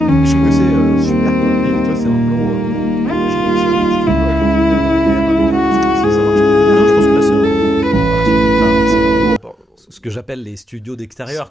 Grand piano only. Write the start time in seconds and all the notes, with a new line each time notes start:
0.08 D#2
0.41 G3 A#3 D#4
0.75 G3 A#3 D#4
1.09 G3 A#3 D#4
1.40 G3 A#3 D#4
1.72 G3 A#3 D#4
2.05 A#2
2.38 G3 A#3 D#4
2.74 G3 A#3 D#4
3.09 G3 A#3 D#4
3.43 G3 A#3 D#4
3.76 G3 A#3 D#4
4.08 C#2
4.40 G#3 C#4 E4
4.72 G#3 C#4
5.05 G#3 C#4 E4
5.39 G#3 C#4 E4
5.72 G#3 C#4 E4
6.04 G#2
6.35 G#3 C#4 E4
6.67 G#3 C#4 E4
6.98 G#3 C#4 E4
7.29 G#3 C#4 E4
7.61 G#3 C#4 E4
7.93 A1
8.26 A3 C#4 E4
8.58 A3 C#4 E4
8.91 A3 C#4 E4
9.23 A3 C#4 E4